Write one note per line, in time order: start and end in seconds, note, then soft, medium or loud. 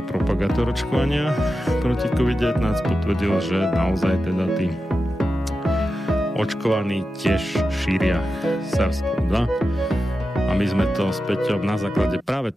0.00 0.49 C#3 medium
0.00 0.56 G#3 medium
0.00 0.45 C#4 medium
0.00 0.56 C#4 medium
0.00 0.45 E4 medium
0.00 0.50 E4 medium
0.00 0.45 G#4 medium
0.00 0.47 D#5 medium
0.20 0.42 A1 medium
0.20 0.36 E3 medium
0.20 0.36 G#3 medium
0.20 0.36 C#4 medium
0.20 0.36 E4 medium
0.49 0.83 B1 loud
0.49 2.85 B2 medium
0.49 0.65 D#3 medium
0.49 0.65 F#3 medium
0.49 0.65 B3 medium
0.49 2.82 D#4 medium
0.49 0.65 D#4 loud
0.49 2.85 D#4 medium
0.49 2.82 F#4 medium
0.49 5.16 B4 medium
0.49 2.82 F#5 medium
0.79 1.96 F#3 medium
0.94 1.17 B1 medium
0.94 1.08 D#3 medium
0.94 1.08 F#3 medium
0.94 1.08 B3 medium
0.94 1.08 D#4 medium
0.94 1.03 B4 medium
1.08 2.26 B3 medium
1.24 1.33 D#5 medium
1.37 1.49 A1 medium
1.37 1.53 D#3 medium
1.37 1.53 F#3 medium
1.37 1.53 B3 medium
1.37 1.53 D#4 medium
1.37 1.48 D#5 medium
1.67 2.01 B1 loud
1.67 1.82 D#3 medium
1.67 2.84 D#3 medium
1.67 1.83 F#3 medium
1.67 1.83 B3 medium
1.67 1.83 D#4 loud
1.67 1.77 B4 medium
1.97 2.91 F#3 medium
1.97 2.07 C#5 medium
2.12 2.45 B1 medium
2.12 2.26 D#3 medium
2.12 2.26 F#3 medium
2.12 2.26 B3 medium
2.12 2.26 D#4 medium
2.26 3.43 B3 medium
2.42 2.50 D#5 medium
2.55 2.78 A1 medium
2.55 2.71 D#3 medium
2.55 2.71 F#3 medium
2.55 2.71 B3 medium
2.55 2.71 D#4 medium
2.71 2.80 D#5 medium
2.84 3.29 E2 loud
2.84 3.00 E3 loud
2.84 5.20 E3 medium
2.84 3.00 G#3 medium
2.84 3.00 B3 medium
2.84 5.18 E4 medium
2.84 3.00 E4 loud
2.84 6.08 E4 medium
2.84 5.18 G#4 medium
2.84 5.18 G#5 medium
3.14 4.02 G#3 medium
3.29 3.43 E3 medium
3.29 3.43 G#3 medium
3.29 3.44 B3 medium
3.29 3.44 E4 medium
3.29 3.39 C#5 medium
3.44 4.60 B3 medium
3.59 3.68 E5 medium
3.73 3.95 B1 loud
3.73 3.88 E3 medium
3.73 3.88 G#3 medium
3.73 3.89 B3 medium
3.73 3.89 E4 medium
3.73 3.83 E5 medium
4.02 4.25 E2 loud
4.02 4.18 E3 medium
4.02 4.18 G#3 medium
4.02 4.31 G#3 medium
4.02 4.18 B3 medium
4.02 4.18 E4 loud
4.02 4.12 C#5 medium
4.32 5.79 G#3 medium
4.47 4.61 E3 medium
4.47 4.61 G#3 medium
4.47 4.61 B3 medium
4.47 4.61 E4 medium
4.47 4.56 C#5 medium
4.61 5.26 B3 medium
4.90 5.13 B1 medium
4.90 5.06 E3 medium
4.90 5.06 G#3 medium
4.90 5.06 B3 medium
4.90 5.06 E4 medium
5.20 5.54 C#2 loud
5.20 7.54 C#3 medium
5.20 5.35 E3 loud
5.20 5.36 G#3 medium
5.20 5.36 C#4 medium
5.20 9.87 E4 medium
5.20 5.36 E4 loud
5.20 9.87 G#4 medium
5.20 7.53 C#5 medium
5.20 9.87 G#5 medium
5.50 7.84 C#4 medium
5.65 5.87 C#2 loud
5.65 6.05 E3 medium
5.65 6.05 G#3 medium
5.65 6.05 C#4 medium
5.65 6.05 E4 medium
5.65 5.84 E5 medium
5.79 6.37 G#3 medium
6.08 6.20 B1 medium
6.08 6.35 E3 medium
6.08 6.35 G#3 medium
6.08 6.36 C#4 medium
6.08 8.42 E4 medium
6.08 6.36 E4 medium
6.08 6.27 D#5 medium
6.38 8.13 G#3 medium
6.67 6.77 C#5 medium
7.26 7.38 C#2 medium
7.26 7.41 E3 medium
7.26 7.41 G#3 medium
7.26 7.42 C#4 medium
7.26 7.42 E4 medium
7.26 7.36 E5 medium
7.55 7.89 C#2 loud
7.55 9.91 C#3 medium
7.55 7.71 E3 medium
7.55 7.71 G#3 medium
7.55 7.71 C#4 medium
7.55 7.71 E4 loud
7.55 12.21 D#5 medium
7.55 7.65 D#5 medium
7.85 9.97 C#4 medium
8.00 8.33 B1 medium
8.00 8.40 E3 medium
8.00 8.40 G#3 medium
8.00 8.40 C#4 medium
8.00 8.40 E4 medium
8.00 8.09 C#5 medium
8.14 8.72 G#3 medium
8.43 8.71 E3 medium
8.43 8.71 G#3 medium
8.43 8.71 C#4 medium
8.43 9.97 E4 medium
8.43 8.71 E4 medium
8.43 8.54 B4 medium
8.73 9.07 C#2 loud
8.73 9.97 G#3 medium
8.73 8.83 C#5 medium
9.02 9.12 C#5 medium
9.18 9.51 B1 loud
9.47 9.56 B4 medium
9.61 9.83 C#2 medium
9.61 9.77 E3 medium
9.61 9.77 G#3 medium
9.61 9.77 C#4 medium
9.61 9.77 E4 medium
9.77 9.86 C#5 medium
9.90 10.25 B1 loud
9.90 12.21 B2 medium
9.90 10.06 F#3 medium
9.90 10.06 B3 medium
9.90 10.06 D#4 medium
9.90 12.21 F#4 medium
9.90 10.06 F#4 loud
9.90 12.21 B4 medium
9.90 12.21 B5 medium
10.20 12.21 B3 medium
10.35 10.58 B1 medium
10.35 10.75 F#3 medium
10.35 10.75 B3 medium
10.35 10.76 D#4 medium
10.35 10.76 F#4 medium
10.35 10.54 D#5 medium
10.49 12.21 F#3 medium
10.78 10.91 A1 medium
10.78 11.06 F#3 medium
10.78 11.06 B3 medium
10.78 10.95 C#4 medium
10.78 11.06 D#4 medium
10.78 11.06 F#4 medium
10.78 10.98 C#5 medium
10.95 12.21 D#4 medium
11.08 12.21 D#3 medium
11.37 11.47 B4 medium
11.96 12.08 B1 medium
11.96 12.12 F#3 medium
11.96 12.12 B3 medium
11.96 12.12 D#4 medium
11.96 12.12 F#4 medium
11.96 12.06 D#5 medium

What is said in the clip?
propagátor očkovania proti COVID-19, potvrdil, že naozaj teda tí očkovaní tiež šíria SARS-CoV-2. A my sme to s Peťom na základe práve